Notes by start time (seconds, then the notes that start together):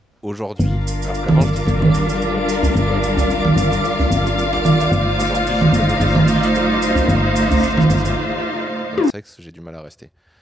0.59 G1 G3 D4 F4 A#4 D5 F5, shaker
0.87 shaker
1.02 shaker
1.14 shaker
1.28 djembe tone, low conga
1.40 G1, shaker
1.56 shaker
1.66 G1, djembe slap, shaker
1.82 djembe tone, low conga
1.94 djembe slap, shaker
2.09 shaker
2.22 shaker
2.49 shaker
2.63 djembe bass, shaker
2.75 G1, shaker
3.02 djembe slap, shaker
3.17 djembe bass, shaker
3.31 shaker
3.45 djembe tone, low conga
3.56 G1, shaker
3.72 djembe slap, shaker
3.85 shaker
3.99 djembe bass
4.10 G1, shaker
4.26 djembe slap, djembe tone, shaker
4.39 shaker
4.53 djembe slap
4.65 low conga, shaker
4.80 djembe slap, shaker
4.91 G1 A3 D#4 C5, shaker
5.20 shaker
5.35 shaker
5.47 shaker
5.61 djembe tone, low conga
5.73 G1, shaker
5.89 shaker
6.00 G1, djembe slap, shaker
6.15 djembe tone, low conga
6.27 djembe slap, shaker
6.43 shaker
6.55 shaker
6.82 shaker
6.95 djembe bass, shaker
7.08 G1, shaker
7.35 djembe slap, shaker
7.50 djembe bass, shaker
7.63 shaker
7.77 djembe tone, low conga
7.90 G1, djembe tone, shaker
8.05 djembe slap, shaker
8.98 high tom